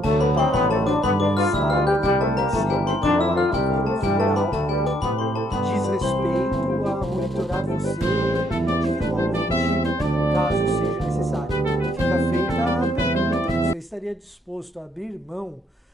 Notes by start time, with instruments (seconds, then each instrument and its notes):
0.03 tuba D2, euphonium F#3, trombone section A3, woodwind section A4, glockenspiel A5, concert bass drum, snare, crash
0.19 trombone section B3, french horn section F#4 A4 C5, woodwind section B4, trumpet section D5, glockenspiel B5
0.36 trombone section C4, french horn section F#4 A4 C5, woodwind section C5, trumpet section D5, glockenspiel C6, snare
0.53 tuba A1, trombone section B3, woodwind section B4, glockenspiel B5, concert bass drum, snare
0.69 trombone section A3, french horn section F#4 A4 C5, woodwind section A4, trumpet section D5, glockenspiel A5
0.85 trombone section D4, french horn section F#4 A4 C5, trumpet section D5, woodwind section D5, glockenspiel D6, snare
1.02 tuba G2, euphonium D3, trombone section B3, woodwind section B4, glockenspiel B5, concert bass drum, snare
1.19 trombone section D4, french horn section G4 B4, trumpet section D5, woodwind section D5, glockenspiel D6
1.36 trombone section F4, french horn section G4 B4, trumpet section D5, woodwind section F5, glockenspiel F6
1.53 tuba D2, euphonium G3, trombone section E4, woodwind section E5, glockenspiel E6, concert bass drum, snare
1.69 trombone section F4, french horn section G4 B4, trumpet section D5, woodwind section F5, glockenspiel F6
1.86 trombone section G4, french horn section G4 B4, trumpet section D5, woodwind section G5, glockenspiel G6
2.03 tuba C2, trombone section G3, woodwind section G4, glockenspiel G5, concert bass drum, snare
2.20 trombone section A3, french horn section G4 A#4 C5, woodwind section A4, trumpet section E5, glockenspiel A5
2.36 trombone section A#3, french horn section G4 A#4 C5, woodwind section A#4, trumpet section E5, glockenspiel A#5, snare
2.53 tuba G1, euphonium E3, trombone section A3, woodwind section A4, glockenspiel A5, concert bass drum, snare
2.69 trombone section G3, french horn section G4 A#4 C5, woodwind section G4, trumpet section E5, glockenspiel G5
2.86 trombone section C4, french horn section G4 A#4 C5, woodwind section C5, trumpet section E5, glockenspiel C6, snare
3.03 tuba F2, euphonium D3, trombone section D4, woodwind section D5, glockenspiel D6, concert bass drum, snare
3.19 trombone section E4, french horn section A4 C5, woodwind section E5, trumpet section F5, glockenspiel E6
3.35 trombone section F4, french horn section A4 C5, trumpet section F5, woodwind section F5, glockenspiel F6
3.52 tuba C2, euphonium C3, trombone section G3, woodwind section G4, glockenspiel G5, concert bass drum, snare
3.70 french horn section A4 C5, trumpet section F5
3.85 trombone section A3, woodwind section A4, french horn section A4 C5, trumpet section F5, glockenspiel A5
4.01 tuba G2, euphonium E3, trombone section G3, woodwind section G4, glockenspiel G5, concert bass drum, snare, crash
4.18 trombone section A3, french horn section G4 B4, woodwind section A4, trumpet section D5, glockenspiel A5
4.34 trombone section B3, french horn section G4 B4, woodwind section B4, trumpet section D5, glockenspiel B5, snare
4.51 tuba D2, euphonium D3, trombone section A3, woodwind section A4, glockenspiel A5, concert bass drum, snare
4.68 trombone section G3, woodwind section G4, french horn section G4 B4, trumpet section D5, glockenspiel G5
4.84 trombone section D4, french horn section G4 B4, trumpet section D5, woodwind section D5, glockenspiel D6, snare
5.01 tuba A2, euphonium C3, trombone section B3, woodwind section B4, glockenspiel B5, concert bass drum, snare
5.17 trombone section C4, french horn section E4 A4 C5, trumpet section C5, woodwind section C5, glockenspiel C6
5.34 trombone section A3, french horn section E4 A4 C5, woodwind section A4, trumpet section C5, glockenspiel A5
5.51 tuba G2, euphonium D3, trombone section B3, woodwind section B4, glockenspiel B5, concert bass drum, snare
5.68 french horn section F4 G4 D5, trumpet section G5
5.84 trombone section B3, french horn section F4 G4 D5, woodwind section B4, trumpet section G5, glockenspiel B5
6.01 tuba C2, euphonium E3, trombone section C4, woodwind section C5, glockenspiel C6, concert bass drum, snare
6.18 french horn section E4 G4 C5, trumpet section G5
6.34 french horn section E4 G4 C5, trumpet section G5, snare
6.51 tuba G1, euphonium E3, concert bass drum, snare
6.68 euphonium F3, french horn section E4 G4 C5, trumpet section G5
6.84 euphonium G3, french horn section E4 G4 C5, trumpet section G5, snare
7.01 tuba C2, euphonium F3, concert bass drum, snare
7.16 euphonium E3, french horn section E4 G4 C5, trumpet section G5
7.34 euphonium A3, french horn section E4 G4 C5, trumpet section G5
7.50 tuba G1, euphonium G3, woodwind section C5, trumpet section C5, concert bass drum, snare
7.67 euphonium A3, french horn section E4 G4 C5, woodwind section A4, trumpet section A4 G5
7.84 euphonium G3, french horn section E4 G4 C5, trumpet section B4 G5, woodwind section B4
8.00 tuba A1, trombone section E3 G3, euphonium C4, woodwind section C5, trumpet section C5, concert bass drum, snare, crash
8.18 french horn section E3 G3 C4
8.33 french horn section E3 G3 C4, trumpet section C5, woodwind section C5, snare
8.50 tuba E2, euphonium E4, trumpet section A4, woodwind section A4, concert bass drum, snare
8.67 french horn section E3 G3 C4, trumpet section D5, woodwind section D5, snare
8.83 french horn section E3 G3 C4, trumpet section C5, woodwind section C5, snare
9.00 tuba A1, euphonium D4, trumpet section B4, woodwind section B4, concert bass drum, snare
9.17 french horn section E3 G3 C4, trumpet section C5, woodwind section C5
9.34 french horn section E3 G3 C4, trumpet section D5, woodwind section D5, snare
9.50 tuba E2, euphonium C4, trumpet section E5, woodwind section E5, concert bass drum, snare
9.66 french horn section E3 G3 C4, snare
9.83 french horn section E3 G3 C4, woodwind section C5, trumpet section C5, snare
9.99 tuba D2, trombone section F3 C4, euphonium D4, woodwind section D5, trumpet section D5, concert bass drum, snare, crash
10.16 french horn section F3 A3 C4
10.34 french horn section F3 A3 C4, snare
10.49 tuba A1, euphonium G4, concert bass drum, snare
10.67 french horn section F3 A3 C4, snare
10.83 french horn section F3 A3 C4, snare
10.99 tuba D2, trombone section G3 B3, euphonium F4, concert bass drum, snare
11.16 french horn section F3 G3 B3
11.32 french horn section F3 G3 B3, snare
11.49 tuba D2, euphonium G4, trumpet section B4, woodwind section B4, concert bass drum, snare
11.65 french horn section F3 G3 B3, trumpet section A4, woodwind section A4, snare
11.80 french horn section F3 G3 B3, trumpet section B4, woodwind section B4, snare
11.97 tuba E2, trombone section G3 C4, euphonium C4, trumpet section C5, woodwind section C5, concert bass drum, snare, crash
12.15 french horn section E3 G3 C4
12.31 french horn section E3 G3 C4, trumpet section C5, woodwind section C5, snare
12.48 tuba E2, trumpet section A4, woodwind section A4, concert bass drum, snare
12.65 french horn section E3 G3 C4, trumpet section D5, woodwind section D5, snare
12.80 french horn section E3 G3 C4, trumpet section C5, woodwind section C5, snare
12.97 tuba E2, euphonium E4, trumpet section B4, woodwind section B4, concert bass drum, snare
13.14 french horn section E3 G3 C4, trumpet section C5, woodwind section C5
13.31 french horn section E3 G3 C4, woodwind section D5, trumpet section D5, snare
13.48 tuba E2, trumpet section E5, woodwind section E5, concert bass drum, snare
13.65 french horn section E3 G3 C4, snare